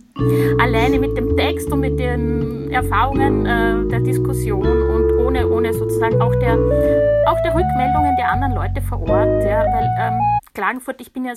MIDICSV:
0, 0, Header, 1, 4, 480
1, 0, Start_track
1, 0, Tempo, 740741
1, 119, Time_signature, 4, 2, 24, 8
1, 6739, End_track
2, 0, Start_track
2, 0, Title_t, "Soft synth lead"
2, 0, Program_c, 0, 80
2, 3969, Note_on_c, 0, 71, 84
2, 4346, Note_on_c, 0, 74, 94
2, 4356, Note_off_c, 0, 71, 0
2, 4689, Note_on_c, 0, 76, 101
2, 4699, Note_off_c, 0, 74, 0
2, 4924, Note_off_c, 0, 76, 0
2, 4930, Note_on_c, 0, 78, 111
2, 5619, Note_off_c, 0, 78, 0
2, 5886, Note_on_c, 0, 75, 88
2, 6266, Note_on_c, 0, 78, 92
2, 6276, Note_off_c, 0, 75, 0
2, 6604, Note_off_c, 0, 78, 0
2, 6609, Note_on_c, 0, 80, 96
2, 6739, Note_off_c, 0, 80, 0
2, 6739, End_track
3, 0, Start_track
3, 0, Title_t, "Vibraphone"
3, 0, Program_c, 1, 11
3, 103, Note_on_c, 1, 61, 59
3, 112, Note_on_c, 1, 62, 58
3, 122, Note_on_c, 1, 64, 52
3, 131, Note_on_c, 1, 69, 69
3, 2006, Note_off_c, 1, 61, 0
3, 2010, Note_off_c, 1, 62, 0
3, 2015, Note_off_c, 1, 64, 0
3, 2019, Note_off_c, 1, 69, 0
3, 2024, Note_on_c, 1, 59, 65
3, 2034, Note_on_c, 1, 63, 58
3, 2041, Note_on_c, 1, 66, 64
3, 2052, Note_on_c, 1, 68, 56
3, 2092, Note_on_c, 1, 70, 73
3, 2094, Note_off_c, 1, 68, 0
3, 2972, Note_off_c, 1, 59, 0
3, 2977, Note_off_c, 1, 63, 0
3, 2981, Note_off_c, 1, 66, 0
3, 2986, Note_on_c, 1, 59, 64
3, 2993, Note_on_c, 1, 64, 62
3, 3004, Note_on_c, 1, 65, 60
3, 3007, Note_off_c, 1, 70, 0
3, 3012, Note_on_c, 1, 69, 77
3, 3934, Note_off_c, 1, 59, 0
3, 3937, Note_off_c, 1, 64, 0
3, 3942, Note_off_c, 1, 65, 0
3, 3947, Note_off_c, 1, 69, 0
3, 4191, Note_on_c, 1, 61, 60
3, 4196, Note_on_c, 1, 62, 59
3, 4201, Note_on_c, 1, 64, 57
3, 4206, Note_on_c, 1, 69, 71
3, 4490, Note_off_c, 1, 61, 0
3, 4493, Note_off_c, 1, 62, 0
3, 4495, Note_off_c, 1, 64, 0
3, 4498, Note_off_c, 1, 69, 0
3, 5872, Note_on_c, 1, 59, 55
3, 5877, Note_on_c, 1, 63, 56
3, 5880, Note_on_c, 1, 66, 55
3, 5886, Note_on_c, 1, 70, 63
3, 6054, Note_off_c, 1, 59, 0
3, 6056, Note_off_c, 1, 63, 0
3, 6058, Note_off_c, 1, 66, 0
3, 6061, Note_off_c, 1, 70, 0
3, 6739, End_track
4, 0, Start_track
4, 0, Title_t, "Upright bass"
4, 0, Program_c, 2, 32
4, 122, Note_on_c, 2, 35, 90
4, 577, Note_off_c, 2, 35, 0
4, 602, Note_on_c, 2, 33, 78
4, 829, Note_off_c, 2, 33, 0
4, 841, Note_on_c, 2, 40, 81
4, 1068, Note_off_c, 2, 40, 0
4, 1080, Note_on_c, 2, 38, 84
4, 1536, Note_off_c, 2, 38, 0
4, 1562, Note_on_c, 2, 37, 89
4, 1789, Note_off_c, 2, 37, 0
4, 1803, Note_on_c, 2, 30, 72
4, 2030, Note_off_c, 2, 30, 0
4, 2043, Note_on_c, 2, 32, 104
4, 2498, Note_off_c, 2, 32, 0
4, 2524, Note_on_c, 2, 35, 87
4, 2978, Note_off_c, 2, 35, 0
4, 3003, Note_on_c, 2, 37, 96
4, 3457, Note_off_c, 2, 37, 0
4, 3482, Note_on_c, 2, 41, 92
4, 3709, Note_off_c, 2, 41, 0
4, 3722, Note_on_c, 2, 33, 91
4, 3949, Note_off_c, 2, 33, 0
4, 3960, Note_on_c, 2, 35, 99
4, 4416, Note_off_c, 2, 35, 0
4, 4440, Note_on_c, 2, 33, 93
4, 4920, Note_off_c, 2, 33, 0
4, 4920, Note_on_c, 2, 38, 92
4, 5148, Note_off_c, 2, 38, 0
4, 5160, Note_on_c, 2, 40, 82
4, 5388, Note_off_c, 2, 40, 0
4, 5400, Note_on_c, 2, 30, 93
4, 5856, Note_off_c, 2, 30, 0
4, 5880, Note_on_c, 2, 32, 94
4, 6336, Note_off_c, 2, 32, 0
4, 6359, Note_on_c, 2, 34, 90
4, 6739, Note_off_c, 2, 34, 0
4, 6739, End_track
0, 0, End_of_file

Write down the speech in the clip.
Alleine mit dem Text und mit den Erfahrungen äh, der Diskussion und ohne, ohne sozusagen auch der, auch der Rückmeldungen der anderen Leute vor Ort, ja, weil ähm, Klagenfurt, ich bin ja